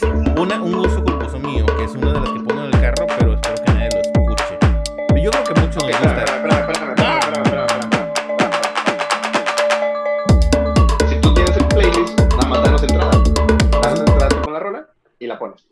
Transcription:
Already playing: ambient pad A3 A4 D5 E6
0.02 fm bass D2, cross-stick, percussion blips
0.13 fm bass D2
0.26 fm bass D2, percussion blips
0.37 cross-stick, percussion blips
0.50 percussion blips
0.73 percussion blips
0.84 fm bass D2, cross-stick
1.08 percussion blips
1.21 cross-stick
1.44 percussion blips
1.55 fm bass D2
1.68 cross-stick, percussion blips
1.79 percussion blips
2.02 fm bass D2, cross-stick
2.15 fm bass D1, percussion blips
2.26 percussion blips
2.50 cross-stick, percussion blips
2.73 synth bell D5, kick, clap
2.97 synth bell D5, closed hi-hat
3.09 synth bell D6, clap
3.20 ambient pad D6, kick
3.44 synth bell D5, clap, closed hi-hat
3.57 closed hi-hat
3.67 kick, clap
3.80 synth bell D5
3.91 synth bell D5, closed hi-hat
4.04 closed hi-hat
4.15 synth bell D5, kick
4.27 synth bell D6
4.38 clap, closed hi-hat
4.62 synth bell D5, kick, clap
4.86 closed hi-hat
4.98 synth bell D5
5.09 synth bell D5, kick
5.33 synth bell D5, clap, closed hi-hat
5.46 synth bell D6, closed hi-hat
5.56 kick, clap
5.80 synth bell D5, closed hi-hat
5.93 clap, closed hi-hat
6.04 kick
6.16 synth bell D5
6.27 synth bell D5, clap, closed hi-hat
6.51 synth bell D5, kick, clap
6.64 ambient pad C6, synth bell D6
6.75 clap, closed hi-hat
6.98 synth bell D5, kick, clap
7.22 clap, closed hi-hat
7.34 synth bell D5, closed hi-hat
7.45 synth bell D5, kick, clap
7.58 synth bell D6
7.69 clap, closed hi-hat
7.82 closed hi-hat
7.93 synth bell D5, kick, clap
8.16 clap, closed hi-hat
8.29 synth bell D5
8.40 synth bell D5, kick, clap
8.53 synth bell D6, clap
8.63 clap, closed hi-hat
8.76 clap
8.87 synth bell D5, kick, clap
9.00 synth bell D6, clap
9.11 clap, closed hi-hat
9.24 clap, closed hi-hat
9.34 synth bell D5, kick, clap
9.47 synth bell D6, clap
9.58 synth bell D5, clap, closed hi-hat
9.71 synth bell D6, clap, closed hi-hat
9.82 synth bell D5
9.95 synth bell D6
10.05 synth bell D5
10.18 synth bell D6
10.29 fm bass D2, ambient pad A3, synth texture A3 A4, synth bell D5, kick, closed hi-hat
10.37 ambient pad A4
10.42 closed hi-hat
10.53 synth bell D5, cross-stick, closed hi-hat, percussion blips
10.66 synth bell D6
10.76 kick, closed hi-hat, percussion blips
10.89 closed hi-hat, percussion blips
10.94 ambient pad D6
11.00 fm bass D2, synth bell D5, cross-stick, closed hi-hat
11.17 ambient pad D5
11.23 kick, closed hi-hat, percussion blips
11.36 fm bass D2, synth bell D5, cross-stick, closed hi-hat, percussion blips
11.47 fm bass D2, synth bell D5, closed hi-hat
11.60 fm bass D2, closed hi-hat, percussion blips
11.71 synth bell D5, finger snap, kick, closed hi-hat
11.83 synth bell D6, cross-stick, closed hi-hat
11.94 closed hi-hat, percussion blips
12.07 closed hi-hat
12.18 fm bass D2, synth bell D5, kick, cross-stick, closed hi-hat
12.31 closed hi-hat, percussion blips
12.42 closed hi-hat, percussion blips
12.54 synth bell D5, percussion blips
12.65 kick, cross-stick, closed hi-hat, percussion blips
12.78 closed hi-hat
12.89 fm bass D2, synth bell D5, closed hi-hat
13.02 synth bell D6, cross-stick, percussion blips
13.12 kick, closed hi-hat, percussion blips
13.25 fm bass D2, closed hi-hat
13.36 fm bass D2, synth bell D5, closed hi-hat, percussion blips
13.49 fm bass D2, cross-stick, closed hi-hat
13.60 finger snap, kick, closed hi-hat
13.73 synth bell D5, closed hi-hat, percussion blips
13.83 synth bell D5, cross-stick, closed hi-hat
13.96 closed hi-hat
14.07 fm bass D2, synth texture F4, synth bell D5, kick, closed hi-hat, percussion blips
14.20 synth bell D6, closed hi-hat
14.31 cross-stick, closed hi-hat, percussion blips

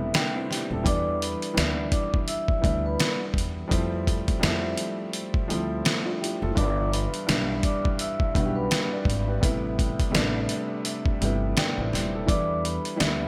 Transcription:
Already playing: upright piano C3 G3 A3 B3 D4 E4 D5 E5
0.14 upright piano B3 D4 G5, snare, closed hi-hat
0.35 upright piano C4 E4
0.51 upright piano E4 G4, snare, closed hi-hat
0.71 upright bass D#1, upright piano A4
0.83 upright bass E2, upright piano E3 G3 B3 D4, vibraphone D5 D6, kick, closed hi-hat
0.88 upright piano E4
1.22 vibraphone B4 B5, closed hi-hat
1.42 closed hi-hat
1.53 upright bass D2, upright piano E3 G3 B3 D4
1.57 upright piano E4, snare, closed hi-hat
1.92 vibraphone D5 D6, kick, closed hi-hat
2.14 kick
2.28 vibraphone E5 E6, closed hi-hat
2.48 kick
2.61 upright bass D2, upright piano E3 G3 B3 D4, kick, closed hi-hat
2.65 upright piano E4
2.86 vibraphone B4 B5
3.00 snare, closed hi-hat
3.34 upright bass E2, kick
3.38 closed hi-hat
3.68 upright bass F2, upright piano F3 G3 A3 C4, kick
3.72 upright piano E4, closed hi-hat
4.07 kick, closed hi-hat
4.28 kick, closed hi-hat
4.39 upright bass F2, upright piano F3 G3 A3 C4, snare, closed hi-hat
4.44 upright piano E4
4.77 closed hi-hat
5.13 closed hi-hat
5.34 kick
5.48 upright bass D2, upright piano F3 G3 A3 C4, closed hi-hat
5.52 upright piano E4
5.85 snare, closed hi-hat
6.05 upright piano D4 F4
6.21 upright piano E4 G4, closed hi-hat
6.42 upright bass F#1, upright piano F4 A4
6.55 upright bass G1, upright piano G2 E3 G3 B3 D4, vibraphone D5 D6, kick, closed hi-hat
6.60 upright piano E4
6.92 vibraphone B4 B5, closed hi-hat
7.14 closed hi-hat
7.27 upright bass B1, upright piano G2 E3 G3 B3 D4, snare, closed hi-hat
7.31 upright piano E4
7.63 vibraphone D5 D6, kick, closed hi-hat
7.85 kick
7.99 vibraphone E5 E6, closed hi-hat
8.20 kick
8.34 upright bass B1, upright piano G2 E3 G3 B3 D4, kick, closed hi-hat
8.38 upright piano F#4
8.45 upright piano G4
8.56 vibraphone B4 B5
8.71 upright piano E5 G5, snare, closed hi-hat
8.93 upright piano B4 D5
9.05 upright bass G#1, kick
9.10 closed hi-hat
9.28 upright piano G4 B4
9.40 upright bass A1, upright piano C3 G3 A3 B3, kick, closed hi-hat
9.45 upright piano E4
9.79 kick, closed hi-hat
10.00 kick, closed hi-hat
10.11 upright bass A1, upright piano C3 G3 A3 B3
10.15 upright piano D4, snare, closed hi-hat
10.49 upright piano D5, closed hi-hat
10.85 upright piano E5, closed hi-hat
11.06 kick
11.21 upright bass G1, upright piano C3 G3 A3 B3, closed hi-hat
11.25 upright piano E4
11.57 upright piano B3 D4 G5, snare, closed hi-hat
11.78 upright bass A1, upright piano C4 E4
11.93 upright bass D#1, upright piano E4 G4, snare, closed hi-hat
12.15 upright piano A4
12.26 upright bass E2, upright piano E3 G3 B3 D4, vibraphone D5 D6, kick, closed hi-hat
12.30 upright piano E4
12.65 vibraphone B4 B5, closed hi-hat
12.85 closed hi-hat
12.96 upright bass D2, upright piano E3 G3 B3 D4
13.00 upright piano E4, snare, closed hi-hat

